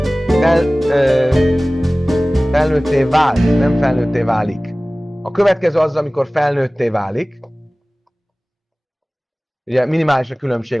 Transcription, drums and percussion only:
0.03 kick soft
0.03 snare soft
0.29 kick medium
0.29 cross-stick medium
0.29 snare soft
0.55 snare soft
0.81 snare soft
1.06 kick soft
1.06 snare soft
1.31 kick medium
1.31 cross-stick soft
1.31 snare soft
1.58 snare soft
1.83 snare soft
2.08 kick soft
2.08 cross-stick medium
2.08 snare soft
2.34 kick medium
2.34 snare soft
2.59 snare soft
2.85 cross-stick medium
2.85 snare soft
3.10 kick soft
3.10 snare soft
3.36 kick medium
3.36 crash medium

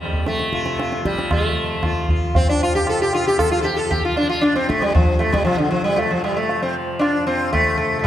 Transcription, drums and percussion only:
0.00 tabla te medium
0.13 tabla ge medium
0.26 tabla te medium
0.39 tabla te medium
0.53 tabla ke medium
0.66 tabla te medium
0.79 tabla te medium
0.92 tabla te medium
1.05 tabla ke medium
1.19 tabla te medium
1.31 tabla na medium
1.31 tabla ge medium
1.83 tabla na medium
1.83 tabla ge medium
2.09 tabla ge soft
2.35 tabla tin medium
2.35 tabla ge medium
2.87 tabla na medium
3.13 tabla na medium
3.39 tabla na medium
3.39 tabla ge medium
3.65 tabla te medium
3.91 tabla tin medium
3.91 tabla ge medium
4.16 tabla na medium
4.43 tabla te medium
4.56 tabla te medium
4.70 tabla ke medium
4.83 tabla te medium
4.95 tabla tin medium
4.95 tabla ge medium
5.21 tabla na medium
5.34 tabla ke medium
5.47 tabla na medium
5.99 tabla tin medium
6.24 tabla na medium
6.49 tabla tin medium
7.02 tabla na medium
7.54 tabla na medium
7.54 tabla ge medium

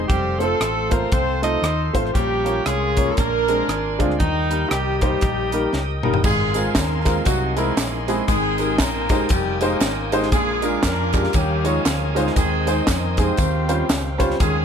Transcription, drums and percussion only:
0.10 kick loud
0.10 closed hi-hat medium
0.40 closed hi-hat soft
0.61 cross-stick loud
0.61 closed hi-hat medium
0.91 kick medium
0.91 closed hi-hat medium
1.12 kick loud
1.12 closed hi-hat medium
1.43 closed hi-hat medium
1.64 cross-stick medium
1.64 closed hi-hat medium
1.95 kick medium
1.95 closed hi-hat medium
2.06 cross-stick soft
2.15 kick medium
2.15 closed hi-hat medium
2.46 closed hi-hat medium
2.66 cross-stick loud
2.66 closed hi-hat medium
2.97 kick medium
2.97 closed hi-hat medium
3.17 kick loud
3.17 closed hi-hat medium
3.48 closed hi-hat medium
3.69 cross-stick medium
3.69 closed hi-hat medium
4.00 kick medium
4.00 closed hi-hat medium
4.10 cross-stick soft
4.20 kick medium
4.20 closed hi-hat medium
4.51 closed hi-hat medium
4.71 cross-stick loud
4.71 closed hi-hat medium
5.01 kick medium
5.01 closed hi-hat medium
5.21 kick loud
5.21 closed hi-hat medium
5.52 closed hi-hat medium
5.73 snare soft
6.03 mid tom medium
6.14 floor tom medium
6.24 kick loud
6.24 crash medium
6.24 tambourine medium
6.54 closed hi-hat medium
6.54 tambourine medium
6.75 kick medium
6.75 snare loud
6.75 clap loud
6.75 closed hi-hat medium
6.75 tambourine medium
7.05 kick medium
7.05 clap medium
7.05 closed hi-hat medium
7.05 tambourine soft
7.25 kick loud
7.25 closed hi-hat medium
7.25 tambourine medium
7.57 closed hi-hat medium
7.57 tambourine soft
7.77 snare loud
7.77 clap loud
7.77 closed hi-hat medium
7.77 tambourine medium
8.08 closed hi-hat medium
8.08 tambourine soft
8.28 kick medium
8.28 closed hi-hat medium
8.28 tambourine medium
8.58 closed hi-hat medium
8.58 tambourine soft
8.78 kick medium
8.78 snare loud
8.78 clap medium
8.78 closed hi-hat medium
8.78 tambourine medium
9.09 kick loud
9.09 closed hi-hat medium
9.09 tambourine medium
9.29 kick loud
9.29 closed hi-hat loud
9.29 tambourine medium
9.61 closed hi-hat medium
9.61 tambourine medium
9.81 snare loud
9.81 clap medium
9.81 closed hi-hat medium
9.81 tambourine medium
10.12 closed hi-hat medium
10.12 tambourine medium
10.23 snare soft
10.32 kick loud
10.32 closed hi-hat medium
10.32 tambourine medium
10.62 closed hi-hat medium
10.62 tambourine medium
10.83 kick medium
10.83 snare loud
10.83 clap loud
10.83 closed hi-hat medium
10.83 tambourine loud
11.13 kick medium
11.13 clap medium
11.13 closed hi-hat medium
11.13 tambourine medium
11.24 snare soft
11.33 kick loud
11.33 closed hi-hat medium
11.33 tambourine medium
11.65 closed hi-hat medium
11.65 tambourine soft
11.86 snare medium
11.86 clap medium
11.86 closed hi-hat medium
11.86 tambourine medium
12.16 closed hi-hat medium
12.16 tambourine soft
12.27 snare soft
12.36 kick loud
12.36 closed hi-hat medium
12.36 tambourine medium
12.67 closed hi-hat medium
12.67 tambourine soft
12.87 kick medium
12.87 snare loud
12.87 clap loud
12.87 closed hi-hat loud
12.87 tambourine loud
13.17 kick loud
13.17 closed hi-hat medium
13.17 tambourine medium
13.37 kick loud
13.37 closed hi-hat medium
13.37 tambourine medium
13.69 closed hi-hat medium
13.69 tambourine medium
13.89 snare loud
13.89 clap medium
13.89 closed hi-hat medium
13.89 tambourine medium
14.20 kick medium
14.20 closed hi-hat medium
14.20 tambourine medium
14.30 snare soft
14.40 kick loud
14.40 closed hi-hat medium
14.40 tambourine medium

